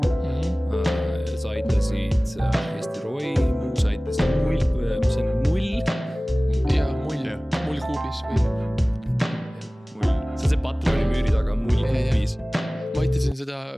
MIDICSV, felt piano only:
0, 0, Header, 1, 2, 480
1, 0, Start_track
1, 0, Tempo, 833333
1, 18, Time_signature, 4, 2, 24, 8
1, 7671, End_track
2, 0, Start_track
2, 0, Title_t, "Felt piano"
2, 0, Program_c, 0, 0
2, 0, Control_c, 0, 64, 127
2, 0, Note_on_c, 0, 50, 67
2, 10, Note_on_c, 0, 60, 64
2, 26, Control_c, 0, 64, 0
2, 34, Note_on_c, 0, 65, 63
2, 60, Note_on_c, 0, 76, 73
2, 142, Control_c, 0, 64, 127
2, 942, Note_off_c, 0, 50, 0
2, 947, Note_on_c, 0, 45, 62
2, 955, Note_off_c, 0, 60, 0
2, 967, Note_off_c, 0, 65, 0
2, 972, Note_on_c, 0, 55, 58
2, 980, Note_off_c, 0, 76, 0
2, 986, Control_c, 0, 64, 0
2, 996, Note_on_c, 0, 71, 56
2, 1020, Note_on_c, 0, 73, 71
2, 1073, Control_c, 0, 64, 127
2, 1222, Note_off_c, 0, 71, 0
2, 1235, Note_off_c, 0, 73, 0
2, 1380, Note_on_c, 0, 79, 63
2, 1384, Note_on_c, 0, 73, 54
2, 1457, Note_off_c, 0, 79, 0
2, 1459, Note_off_c, 0, 73, 0
2, 1462, Note_on_c, 0, 76, 70
2, 1467, Note_on_c, 0, 71, 62
2, 1610, Note_off_c, 0, 76, 0
2, 1612, Note_off_c, 0, 71, 0
2, 1621, Note_on_c, 0, 73, 67
2, 1625, Note_on_c, 0, 67, 56
2, 1846, Note_off_c, 0, 73, 0
2, 1848, Note_off_c, 0, 67, 0
2, 1862, Note_on_c, 0, 71, 62
2, 1864, Note_on_c, 0, 64, 55
2, 1903, Note_off_c, 0, 45, 0
2, 1916, Note_off_c, 0, 55, 0
2, 1925, Note_on_c, 0, 50, 64
2, 1938, Note_on_c, 0, 60, 67
2, 1947, Control_c, 0, 64, 0
2, 1951, Note_on_c, 0, 65, 61
2, 1964, Note_on_c, 0, 76, 75
2, 2063, Control_c, 0, 64, 127
2, 2087, Note_off_c, 0, 71, 0
2, 2088, Note_off_c, 0, 64, 0
2, 2404, Note_on_c, 0, 52, 66
2, 2406, Note_off_c, 0, 60, 0
2, 2412, Note_off_c, 0, 50, 0
2, 2415, Note_on_c, 0, 60, 59
2, 2422, Note_on_c, 0, 67, 58
2, 2424, Note_off_c, 0, 65, 0
2, 2426, Control_c, 0, 64, 0
2, 2431, Note_off_c, 0, 76, 0
2, 2433, Note_on_c, 0, 68, 56
2, 2441, Note_on_c, 0, 74, 71
2, 2541, Control_c, 0, 64, 127
2, 2867, Note_on_c, 0, 45, 62
2, 2891, Note_off_c, 0, 52, 0
2, 2891, Note_on_c, 0, 57, 57
2, 2897, Note_off_c, 0, 60, 0
2, 2900, Note_off_c, 0, 67, 0
2, 2906, Note_off_c, 0, 68, 0
2, 2906, Control_c, 0, 64, 0
2, 2909, Note_off_c, 0, 74, 0
2, 2916, Note_on_c, 0, 67, 61
2, 2940, Note_on_c, 0, 71, 61
2, 2968, Note_off_c, 0, 71, 0
2, 2977, Note_on_c, 0, 72, 65
2, 3015, Control_c, 0, 64, 127
2, 3823, Note_off_c, 0, 45, 0
2, 3827, Note_on_c, 0, 50, 83
2, 3835, Note_off_c, 0, 57, 0
2, 3848, Note_off_c, 0, 67, 0
2, 3852, Note_on_c, 0, 60, 71
2, 3866, Control_c, 0, 64, 0
2, 3875, Note_on_c, 0, 65, 78
2, 3879, Note_off_c, 0, 72, 0
2, 3900, Note_on_c, 0, 76, 94
2, 3971, Control_c, 0, 64, 127
2, 4345, Note_on_c, 0, 77, 60
2, 4348, Note_on_c, 0, 72, 52
2, 4350, Note_off_c, 0, 76, 0
2, 4491, Note_off_c, 0, 77, 0
2, 4493, Note_off_c, 0, 72, 0
2, 4502, Note_on_c, 0, 81, 70
2, 4506, Note_on_c, 0, 76, 61
2, 4577, Note_off_c, 0, 81, 0
2, 4579, Note_off_c, 0, 76, 0
2, 4586, Note_on_c, 0, 84, 66
2, 4588, Note_on_c, 0, 79, 57
2, 4731, Note_off_c, 0, 84, 0
2, 4733, Note_off_c, 0, 79, 0
2, 4744, Note_on_c, 0, 81, 62
2, 4748, Note_on_c, 0, 76, 53
2, 4783, Note_off_c, 0, 50, 0
2, 4789, Note_on_c, 0, 45, 78
2, 4796, Note_off_c, 0, 60, 0
2, 4808, Note_off_c, 0, 65, 0
2, 4813, Note_on_c, 0, 55, 67
2, 4825, Control_c, 0, 64, 0
2, 4838, Note_on_c, 0, 71, 72
2, 4862, Note_on_c, 0, 73, 77
2, 4938, Control_c, 0, 64, 127
2, 4968, Note_off_c, 0, 81, 0
2, 4970, Note_off_c, 0, 76, 0
2, 5744, Note_off_c, 0, 45, 0
2, 5756, Note_off_c, 0, 55, 0
2, 5765, Note_on_c, 0, 50, 82
2, 5769, Note_off_c, 0, 71, 0
2, 5776, Note_on_c, 0, 60, 74
2, 5781, Note_off_c, 0, 73, 0
2, 5786, Control_c, 0, 64, 0
2, 5789, Note_on_c, 0, 65, 76
2, 5802, Note_on_c, 0, 76, 88
2, 5900, Control_c, 0, 64, 127
2, 6243, Note_off_c, 0, 60, 0
2, 6243, Note_on_c, 0, 52, 70
2, 6251, Note_off_c, 0, 50, 0
2, 6252, Note_on_c, 0, 60, 65
2, 6261, Note_on_c, 0, 67, 68
2, 6264, Note_off_c, 0, 65, 0
2, 6267, Control_c, 0, 64, 0
2, 6270, Note_off_c, 0, 76, 0
2, 6271, Note_on_c, 0, 68, 71
2, 6279, Note_on_c, 0, 73, 73
2, 6317, Note_off_c, 0, 73, 0
2, 6317, Note_on_c, 0, 74, 85
2, 6355, Control_c, 0, 64, 127
2, 6703, Note_on_c, 0, 45, 70
2, 6727, Note_on_c, 0, 57, 64
2, 6731, Note_off_c, 0, 52, 0
2, 6735, Note_off_c, 0, 60, 0
2, 6739, Note_off_c, 0, 67, 0
2, 6744, Note_off_c, 0, 68, 0
2, 6746, Control_c, 0, 64, 0
2, 6754, Note_on_c, 0, 67, 64
2, 6768, Note_off_c, 0, 74, 0
2, 6777, Note_on_c, 0, 71, 67
2, 6807, Note_off_c, 0, 71, 0
2, 6816, Note_on_c, 0, 72, 84
2, 6836, Control_c, 0, 64, 127
2, 7661, Note_off_c, 0, 45, 0
2, 7671, Note_off_c, 0, 57, 0
2, 7671, Note_off_c, 0, 67, 0
2, 7671, Note_off_c, 0, 72, 0
2, 7671, End_track
0, 0, End_of_file